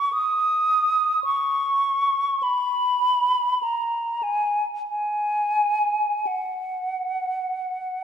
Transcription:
flute
Already playing: C#6
0.13 D#6
1.24 C#6
2.43 B5
3.63 A#5
4.23 G#5
4.89 G#5
6.27 F#5

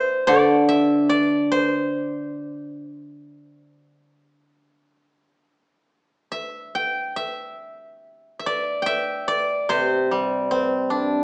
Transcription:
guzheng
Already playing: C5 D5 E5 G5
0.27 D3 D5
0.69 E5
1.09 D5
1.52 C5
6.32 E5
6.75 G5
7.16 E5
8.39 E5
8.46 D5
8.82 G5
8.86 E5
9.28 D5
9.69 C3 C5
10.11 G3
10.51 C4
10.90 D4

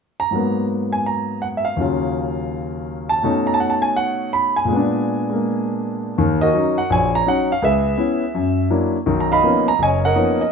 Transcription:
grand piano
0.20 A#5
0.31 G#2 F#3 A#3
0.36 B3
0.93 G#5
1.06 A#5
1.42 F#5
1.57 E5
1.65 F5
1.77 D#2 C#3 F#3
1.81 F4
3.09 A5
3.23 B2 A3 C#4 D#4
3.47 A#5
3.54 A5
3.60 F#5
3.70 A5
3.82 G#5
3.96 F#5
4.33 B5
4.56 G#5
4.65 A#2 G#3
4.72 B3 D4
5.30 G#3 A#3
6.18 D#2 D#3
6.41 F#4 A#4 D#5
6.54 F#3 C#4 D#4
6.78 F#5
6.90 A#1 C#5 G#5
7.15 A#5
7.27 F#3 C#4 D#4 F#5
7.52 F5
7.62 C#2 G#4 B4 E5
7.98 B3 C#4 E4
8.35 F#2
8.70 F#3 A#3 D4 E4
9.06 B1 D#3
9.20 A#5
9.32 D#5 F5 B5
9.43 F3 A#3 B3 C#4 D#4
9.68 A#5
9.79 F#1 D#5 G#5
9.83 C#5
10.05 A#4 D#5 F#5
10.15 F3 A#3 B3 C#4 D#4
10.41 D#5

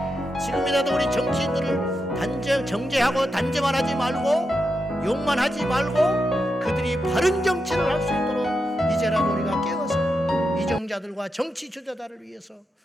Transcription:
grand piano
Already playing: F#1 E5 F#5 A#5
0.17 C#4 E4
0.35 G#5
0.53 F#3 C#4 E4 A#4 C#5 F#5
0.89 B1 F#3 B3 D#4 F#4 B4 D#5
1.07 B4
1.27 E2 G#3 C#4 E4 G#4 C#5
1.48 B4
1.68 F#2 F#3 C#4 E4 A#4
1.77 G#4
1.82 A#4
2.10 B1 D#4 F#4 B4
2.55 B3 D#4
2.99 F#3 B3 D#4
3.37 E2 B4
3.76 G#3 B3 E4 G#5
4.14 G#3 B3 E4 F#5
4.49 G#1 E5
4.89 G#3 B3 E4
5.27 G#3 B3 E4
5.59 B1 B4
5.96 F#3 B3 D#4 D#5
6.32 F#3 B3 D#4 C#5
6.65 D#2 B4
7.03 F#3 B3 F#4
7.38 F#3 B3 F#4
7.70 G#1 B4
7.79 C#5
7.84 B4
8.08 G#3 B3 D#4 G#5
8.44 G#3 B3 D#4 F#5
8.79 E2 E5
9.16 G#3 B3 C#4 C#6
9.52 G#3 B3 C#4 B5
9.90 E2 C#5
10.29 F#3 A#3 C#4 A#5
10.68 D#2 F#3 B3 D#4 G#5

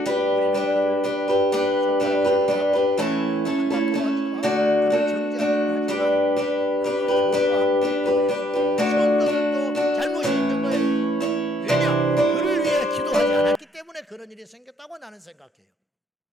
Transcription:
steel-string acoustic guitar
0.06 G3 D4 G4 B4
0.54 G3 D4 G4 B4
1.04 G3 D4 G4 B4
1.28 D4 G4 B4
1.52 G3 D4 G4 B4
2.00 G3 D4 G4 B4
2.24 D4 G4 B4
2.48 G3 D4 G4 B4
2.73 D4 G4 B4
2.97 A2 E3 A3 C#4 E4 A4
3.45 A3 C#4 E4 A4
3.70 A3 C#4 E4 A4
3.94 A3 C#4 E4 A4
4.43 D3 A3 D4 F#4 A4
4.90 A3 D4 F#4 A4
5.39 A3 D4 F#4 A4
5.88 G3 D4 G4 B4
6.36 G3 D4 G4 B4
6.84 G3 D4 G4 B4
7.08 D4 G4 B4
7.32 G3 D4 G4 B4
7.81 G3 D4 G4 B4
8.06 D4 G4 B4
8.29 G3 D4 G4 B4
8.54 D4 G4 B4
8.78 D3 A3 D4 F#4 A4
9.26 A3 D4 F#4 A4
9.75 A3 D4 F#4 A4
10.23 A2 E3 A3 C#4 E4 C#5
10.71 A3 C#4 E4 C#5
11.20 A3 C#4 E4 C#5
11.68 C3 E3 G3 D4 E4 C5
12.17 G3 D4 E4 C5
12.64 G3 D4 E4 C5
13.14 G3 D4 G4 B4

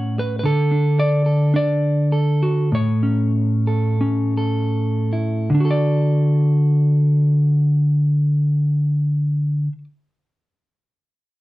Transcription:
clean electric guitar
Already playing: A2 C#4 C#5 F#5
0.19 B4
0.39 B4
0.43 D3 A4
0.71 D4
0.99 D5
1.26 A4
1.54 D4 D5
2.12 A4
2.43 F#4
2.72 A2 C#5
3.03 C#4
3.67 A4
4.01 C#4
4.37 A4
5.13 E4
5.50 D3
5.55 D4
5.60 F#4
5.65 A4
5.71 D5

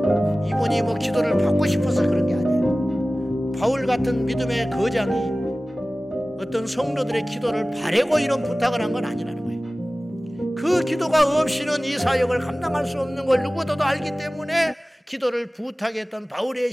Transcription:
felt piano
0.04 G#1 G#2 G#4 C5 D#5
0.10 F5
0.16 D#5
0.22 D#3
0.37 G#3
0.52 C4 G5
0.68 D#4 G#4 C5 F5
0.85 G#3
1.01 C4
1.15 D#4 D#5
1.31 G1 G2 F4 B4 D5
1.49 D3
1.65 F3
1.80 B3 C5
1.96 D4 F4 B4 D5
2.14 F3
2.31 B3
2.45 D4 D#5
2.62 C2 C3 D#4 G4 C5
2.81 G3
2.98 C3
3.14 G3
3.30 C3
3.47 G3
3.63 C3
3.80 G3
3.98 C2 C3
4.16 G3
4.34 C3 D#5
4.52 G3 F5
4.72 C3 G5
4.91 G3
5.07 C3 A#4 G5
5.27 G3
5.42 C3 D#4 G4 C5
5.77 G3 D5
6.11 C4 G4 C5 D#5
6.50 C3
6.79 G#4 D5 F5
6.83 D3
7.11 G#5
7.17 G#3
7.46 D4 G#4 D5 F5
7.83 F4
8.11 A#2 G#4 D5 F5
8.43 F3 D5
8.77 G#3 D4 F4 A#4
9.14 A#2
9.45 A#2
9.78 F3
10.09 G3
10.39 A#3 A#4
10.70 C3 D#4 G4 C5
11.06 G3
11.34 C3 G4 C5 D#5
11.69 G3
11.99 F2 G#4 C5 F5
12.35 C3
12.66 F3 G#4 C5 F5
13.01 C4
13.33 G2 B4 D5 G5
13.66 D3
13.99 G3 B4 D5 G5
14.33 D4
14.66 B3 B4 D5 G5

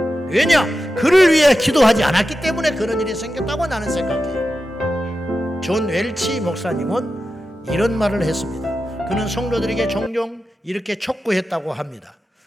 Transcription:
grand piano
Already playing: F2 A3 C4 F4 C5 D5
0.42 G2 G3 A3 D4 C5
0.96 B4
1.21 D5
1.45 C5
1.58 B4
1.71 A4
1.83 B4
1.95 C2 C5
2.45 G3 C4 E4
2.92 A4
3.39 C2 G4
3.86 G3 C4 E4 C5
3.98 E5
4.10 D5
4.35 C5
4.80 F2 C5
5.28 A3 C4 F4
5.73 A4
6.21 G2 A4
6.70 A3 B3 D4 G4
7.68 C2 C5
8.18 G3 C4 E4
8.64 E5
8.99 F5
9.11 C2 G5
9.57 G3 C4 E4
9.79 D5
10.01 C5

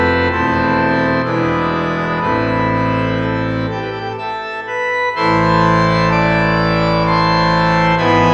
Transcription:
pipe organ
Already playing: F1 F2 A3 C4 A4 B4
0.32 E1 E2 A3 C4 E4 C5
1.24 E1 E2 G#3 D4 E4 B4
2.21 A1 A2 A3 C4 E4 B4
3.21 A4
3.71 G4 G5
3.82 B4
3.91 A4
4.00 G4
4.09 A4
4.18 A4 E5 A5
4.67 B4 B5
5.16 A1 A2 E3 A3 E4 C5 A5 C6
6.11 D5 D6
7.06 C5 A5 C6
7.97 G#1 G#2 E3 B3 E4 B4 G#5 B5

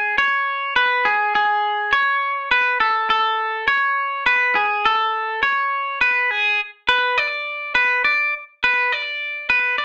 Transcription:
clean electric guitar
Already playing: G#4
0.18 C#5
0.76 B4
1.05 G#4
1.35 G#4
1.93 C#5
2.51 B4
2.80 A4
3.10 A4
3.68 C#5
4.26 B4
4.55 G#4
4.85 A4
5.43 C#5
6.01 B4
6.31 G#4
6.89 B4
7.18 D5
7.75 B4
8.04 D5
8.64 B4
8.92 D5
9.50 B4
9.78 D5

